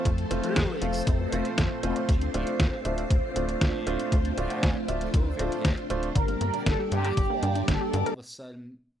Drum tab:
HH |xxxxx-xxx-xxx-xx|xxxxx-xxx-xxx-xx|xxxxx-xxx-xxxxxx|xxxxx-xxx-xxx-xx|
SD |----o-------o---|----o-------o---|----o-------o---|----o-------o---|
BD |o---o---o---o---|o---o---o---o---|o---o---o---o---|o---o---o---o---|